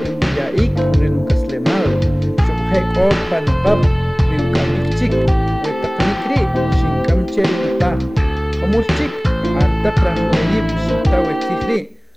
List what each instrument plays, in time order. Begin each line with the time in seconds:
Already playing: tine electric piano A#3 D4 E4 A4 C5
0.04 muted slap bass stroke, closed hi-hat
0.21 slap bass C2, snare, closed hi-hat
0.58 slap bass G1, kick, closed hi-hat
0.75 tine electric piano A#3 D4 E4 A4 C5, closed hi-hat
0.94 kick, closed hi-hat
1.30 kick, closed hi-hat
1.49 closed hi-hat
1.65 tine electric piano A#3 D4 E4 A4 C5, snare, closed hi-hat
1.86 slap bass G1, closed hi-hat
2.02 kick, closed hi-hat
2.22 closed hi-hat
2.38 slap bass A#1, lead electric guitar A4, kick, closed hi-hat
2.58 closed hi-hat
2.75 closed hi-hat
2.95 closed hi-hat
3.11 slap bass A#1, snare, closed hi-hat
3.47 slap bass F1, lead electric guitar C5, kick, closed hi-hat
3.65 tine electric piano A#3 D4 F4 A4 D5, closed hi-hat
3.83 lead electric guitar A4, kick, closed hi-hat
4.19 slap bass F1, lead electric guitar A4, kick, closed hi-hat
4.38 tine electric piano A#3 D4 F4 A4 D5, closed hi-hat
4.55 snare, closed hi-hat
4.75 closed hi-hat
4.91 slap bass A1, closed hi-hat
5.09 tine electric piano A3 C4 E4 G4 C5, closed hi-hat
5.28 lead electric guitar G4, kick, closed hi-hat
5.48 closed hi-hat
5.64 lead electric guitar A4, closed hi-hat
5.83 muted slap bass stroke, closed hi-hat
6.00 slap bass A1, lead electric guitar G4, snare, closed hi-hat
6.36 slap bass E1, lead electric guitar G4, kick, closed hi-hat
6.54 tine electric piano A3 C4 E4 G4 C5, closed hi-hat
6.72 kick, closed hi-hat
7.08 kick, closed hi-hat
7.28 closed hi-hat
7.43 tine electric piano A3 C4 E4 G4 C5, snare, closed hi-hat
7.64 closed hi-hat
7.80 slap bass C2, kick, closed hi-hat
8.00 closed hi-hat
8.16 slap bass D2, lead electric guitar A4, kick, closed hi-hat
8.36 closed hi-hat
8.53 closed hi-hat
8.73 closed hi-hat
8.89 slap bass D2, snare, closed hi-hat
9.25 slap bass A1, lead electric guitar C5, kick, closed hi-hat
9.43 tine electric piano A3 D4 E4 F4 C5, closed hi-hat
9.61 lead electric guitar A4, kick, closed hi-hat
9.97 slap bass A1, lead electric guitar A4, kick, closed hi-hat
10.16 tine electric piano F3 A3 D4 E4 C5, closed hi-hat
10.33 lead electric guitar E4, snare, closed hi-hat
10.53 closed hi-hat
10.69 closed hi-hat
10.87 tine electric piano A#3 D4 E4 A#4 C5, closed hi-hat
11.05 lead electric guitar G4, kick, closed hi-hat
11.25 closed hi-hat
11.42 closed hi-hat
11.61 muted slap bass stroke, closed hi-hat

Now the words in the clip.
Riuyaik, Renukaslemal, Shokhe Kopanukap Riukamikchik, Wetaknikri, Shinkam Cherinotat, Hamulchik, Artakra Judayib, Shiktawe Tzihri,